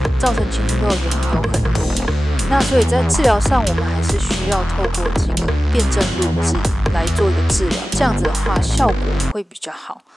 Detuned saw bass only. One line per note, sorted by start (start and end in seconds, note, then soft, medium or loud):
0.05 0.25 C2 medium
0.26 0.67 A1 loud
0.69 0.89 B1 loud
0.90 1.31 C2 loud
1.65 1.74 A1 loud
2.08 2.49 D2 loud
2.50 2.59 B1 loud
3.14 3.44 G1 loud
3.46 3.65 G1 medium
3.67 4.08 E2 loud
4.09 4.29 F#1 loud
4.52 5.14 E1 loud
5.48 5.89 D2 medium
5.91 5.99 B1 loud
6.55 6.84 G1 loud
6.86 7.06 G1 loud
7.07 7.48 E2 loud
7.50 7.69 F#1 loud
8.25 8.54 G1 loud
8.89 9.29 G1 loud